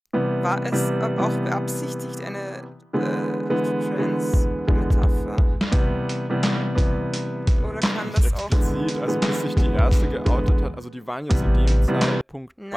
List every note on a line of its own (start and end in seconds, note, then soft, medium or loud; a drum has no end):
0.13 0.66 C3 medium
0.13 0.66 E3 medium
0.13 0.66 G3 medium
0.13 0.66 B3 loud
0.72 1.16 C3 medium
0.72 1.16 E3 medium
0.72 1.17 G3 medium
0.72 1.17 B3 medium
1.18 2.64 C3 medium
1.18 2.64 E3 medium
1.18 2.65 G3 medium
1.18 2.65 B3 loud
2.93 3.45 D3 medium
2.93 3.45 E3 medium
2.93 3.46 G#3 medium
2.93 3.46 B3 medium
3.50 3.95 D3 medium
3.50 3.95 E3 medium
3.50 3.95 G#3 medium
3.50 3.95 B3 loud
3.98 4.64 D3 medium
3.98 4.64 E3 medium
3.98 4.64 G#3 medium
3.98 4.65 B3 loud
4.34 kick medium
4.67 5.51 D3 medium
4.67 5.51 E3 medium
4.67 5.51 G#3 medium
4.67 5.51 B3 medium
4.67 kick medium
4.90 kick medium
5.03 kick medium
5.38 kick loud
5.61 snare medium
5.71 6.24 C3 loud
5.71 6.24 E3 medium
5.71 6.24 G3 medium
5.71 6.24 B3 loud
5.71 kick loud
5.71 closed hi-hat medium
6.09 closed hi-hat medium
6.30 6.74 C3 loud
6.30 6.74 E3 medium
6.30 6.74 G3 medium
6.30 6.75 B3 loud
6.43 snare loud
6.43 clap medium
6.43 closed hi-hat medium
6.75 8.22 C3 medium
6.75 8.22 E3 medium
6.75 8.22 G3 medium
6.75 8.23 B3 loud
6.75 kick medium
6.75 closed hi-hat medium
7.14 closed hi-hat medium
7.47 kick medium
7.47 closed hi-hat medium
7.82 snare loud
7.82 clap loud
7.82 closed hi-hat loud
8.16 kick medium
8.16 closed hi-hat medium
8.39 closed hi-hat soft
8.52 9.03 D3 loud
8.52 9.03 E3 medium
8.52 9.04 G#3 medium
8.52 9.04 B3 medium
8.52 kick loud
8.52 closed hi-hat medium
8.89 closed hi-hat medium
9.07 9.53 D3 medium
9.07 9.53 E3 medium
9.07 9.53 G#3 medium
9.07 9.53 B3 loud
9.22 snare loud
9.22 clap medium
9.22 closed hi-hat medium
9.56 10.22 D3 medium
9.56 10.22 E3 medium
9.56 10.22 G#3 medium
9.56 10.23 B3 medium
9.56 kick medium
9.56 closed hi-hat medium
9.79 kick medium
9.91 kick medium
9.91 snare soft
9.91 closed hi-hat medium
10.25 10.61 D3 medium
10.25 10.61 E3 medium
10.25 10.61 G#3 medium
10.25 10.61 B3 medium
10.25 kick medium
10.25 closed hi-hat medium
10.48 kick loud
11.29 11.86 A1 loud
11.29 11.82 C3 medium
11.29 11.82 E3 medium
11.29 11.82 G3 medium
11.29 11.82 B3 loud
11.29 kick loud
11.29 closed hi-hat medium
11.67 closed hi-hat medium
11.88 12.21 C3 loud
11.88 12.21 E3 medium
11.88 12.21 G3 medium
11.88 12.21 B3 medium
12.01 snare loud
12.01 clap medium
12.01 closed hi-hat medium